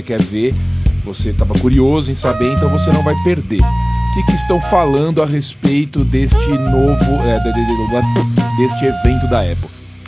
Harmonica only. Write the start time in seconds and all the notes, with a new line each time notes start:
2.24 A#4 C5 D#5
2.93 G#5
3.11 A#5
3.62 F5 A#5
4.29 G#5
4.63 D#5 F5 G#5
6.34 A#4
6.53 D#5
6.68 F5
6.87 D#5
7.02 F5
7.21 G#5
7.37 F5
7.56 G#5
7.71 A#5
7.89 G#5
8.05 A#5
8.40 F5 A#5
8.73 F5